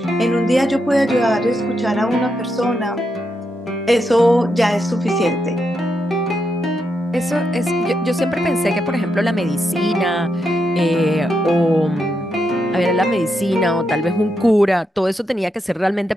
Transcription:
0.03 0.55 F2 medium
0.08 1.09 F4 medium
0.56 0.90 G2 medium
0.91 1.07 G#2 medium
1.07 1.59 A#2 medium
1.07 1.93 C#3 medium
1.07 2.12 G#3 medium
1.07 2.13 C4 medium
1.07 2.13 F4 medium
1.59 1.94 G#2 medium
1.94 2.10 A#2 medium
2.11 3.15 C3 medium
2.11 2.61 G3 medium
2.11 4.17 A#3 medium
2.11 2.96 E4 medium
2.11 4.18 A#4 medium
2.63 3.66 G3 medium
2.97 4.17 E4 medium
3.15 4.17 G2 medium
3.67 4.17 G3 medium
4.18 4.70 F2 medium
4.70 5.22 F2 medium
5.08 5.24 G4 medium
5.22 5.74 F2 medium
5.22 5.58 G#4 medium
5.58 5.75 C4 medium
5.75 6.26 F2 medium
5.79 6.11 D#4 medium
6.11 6.27 G4 medium
6.26 6.78 F2 medium
6.26 6.63 G#4 medium
6.64 6.80 D#4 medium
6.78 7.30 F2 medium
7.14 7.35 C4 soft
7.31 7.82 F2 medium
7.35 7.67 D#4 medium
7.67 7.83 F4 medium
7.83 8.34 F2 medium
7.83 8.18 G4 medium
8.19 8.35 E4 medium
8.34 8.86 F2 medium
8.34 8.70 F4 medium
8.71 8.87 G#4 medium
8.86 9.37 F2 medium
8.86 10.93 G#3 soft
9.37 9.89 F2 medium
9.76 9.91 F4 medium
9.90 10.41 F2 medium
9.95 10.44 G4 medium
10.42 10.92 F2 medium
10.42 10.78 F4 medium
10.79 11.29 D#4 medium
10.93 11.44 F2 medium
10.93 12.50 G#3 soft
11.30 11.46 G4 medium
11.45 11.96 F2 medium
11.45 11.98 G#4 medium
11.96 12.31 G2 medium
11.96 12.33 G4 medium
12.31 12.49 G#2 medium
12.31 12.84 F4 medium
12.49 12.98 A#2 medium
12.49 14.51 C#3 soft
12.49 14.51 G#3 soft
12.49 14.51 C4 soft
12.85 13.01 A#4 medium
13.00 13.50 A#2 medium
13.00 13.53 C5 medium
13.52 14.03 A#2 medium
13.56 13.88 A#4 medium
13.89 14.39 G#4 medium
14.03 14.36 G#2 medium
14.37 14.51 G2 medium

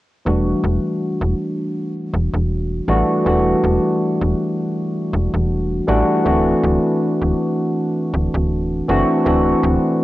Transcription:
0.25 0.53 E1 loud
0.25 2.84 E3 medium
0.25 2.84 G3 medium
0.25 2.85 A3 medium
0.25 2.85 D4 medium
0.25 2.85 F#4 medium
0.64 0.78 E1 loud
1.21 1.33 E1 medium
2.14 2.28 E1 medium
2.34 2.80 E1 medium
2.88 3.03 A1 medium
2.88 3.22 E3 medium
2.88 3.22 G3 medium
2.88 3.22 A3 medium
2.88 3.22 D4 medium
2.88 3.23 F#4 medium
3.25 3.54 E1 loud
3.25 5.84 E3 medium
3.25 5.84 G3 medium
3.25 5.85 A3 medium
3.25 5.85 D4 medium
3.25 5.85 F#4 medium
3.64 3.78 E1 loud
4.21 4.34 E1 medium
5.13 5.28 E1 medium
5.34 5.80 E1 medium
5.87 6.03 A1 medium
5.87 6.22 E3 medium
5.87 6.22 G3 medium
5.87 6.22 A3 medium
5.87 6.22 D4 medium
5.87 6.22 F#4 loud
6.25 6.54 D1 loud
6.25 8.84 E3 medium
6.25 8.84 A3 medium
6.25 8.85 C4 medium
6.25 8.85 D4 medium
6.25 8.85 F#4 medium
6.64 6.78 D1 loud
7.21 7.34 D1 medium
8.13 8.28 D1 medium
8.34 8.81 D1 loud
8.88 9.03 F#1 medium
8.88 9.22 E3 medium
8.88 9.22 A3 medium
8.88 9.22 C4 medium
8.88 9.22 D4 medium
8.88 9.22 F#4 loud
9.24 9.53 D1 loud
9.24 10.04 E3 medium
9.24 10.04 A3 medium
9.24 10.04 C4 medium
9.24 10.04 D4 medium
9.24 10.04 F#4 medium
9.63 9.78 D1 loud

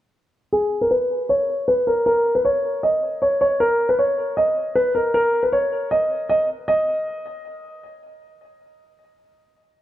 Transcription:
0.53 0.80 G#4 loud
0.81 0.90 A#4 medium
0.91 1.27 B4 medium
1.29 1.65 C#5 medium
1.68 1.85 B4 medium
1.87 2.04 A#4 medium
2.06 2.33 A#4 loud
2.35 2.44 B4 medium
2.45 2.81 C#5 medium
2.83 3.19 D#5 medium
3.22 3.39 C#5 medium
3.41 3.58 C#5 medium
3.60 3.87 A#4 loud
3.89 3.98 B4 medium
3.99 4.35 C#5 medium
4.37 4.73 D#5 medium
4.75 4.93 B4 medium
4.95 5.12 A#4 medium
5.14 5.41 A#4 loud
5.43 5.51 B4 medium
5.52 5.89 C#5 medium
5.91 6.27 D#5 medium
6.29 6.47 D#5 medium
6.68 7.79 D#5 medium

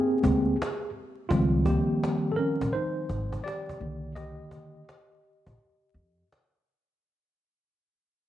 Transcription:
0.00 0.22 A#3 soft
0.00 0.22 C4 medium
0.00 1.26 G4 medium
0.00 0.89 G#4 medium
0.23 0.51 D2 medium
0.23 0.55 G#3 soft
0.23 0.55 A#3 soft
0.23 0.55 C4 soft
0.23 cajon bass medium
0.62 cajon slap loud
1.29 1.75 C#2 loud
1.29 3.76 D#3 soft
1.29 3.76 F3 soft
1.29 3.76 G3 soft
1.29 1.64 G#3 medium
1.29 3.77 C4 medium
1.29 1.66 F4 medium
1.29 cajon bass loud
1.66 2.29 A#3 medium
1.66 2.34 G4 medium
1.66 cajon bass medium
2.04 cajon slap medium
2.32 2.37 A4 medium
2.36 2.71 C#4 medium
2.36 2.74 A#4 medium
2.36 cajon slap soft
2.61 2.71 A#1 medium
2.61 cajon bass medium
2.73 3.41 D#4 medium
2.73 3.46 C5 medium
2.73 cajon slap soft
3.09 3.36 G#1 medium
3.09 cajon bass medium
3.32 cajon bass medium
3.44 4.13 G4 medium
3.44 4.11 D5 medium
3.44 cajon slap medium
3.69 cajon bass medium
3.80 4.34 C2 medium
3.80 4.84 D3 medium
3.80 4.83 D#3 soft
3.80 4.84 A#3 soft
4.15 6.27 G4 medium
4.15 6.26 D#5 medium
4.15 cajon bass loud
4.51 cajon bass medium
4.89 cajon slap medium
5.11 cajon slap soft
5.24 cajon slap soft
5.46 5.56 A#1 medium
5.46 cajon bass medium
5.58 cajon slap soft
5.94 6.21 F2 medium
6.18 cajon slap soft
6.32 cajon slap medium

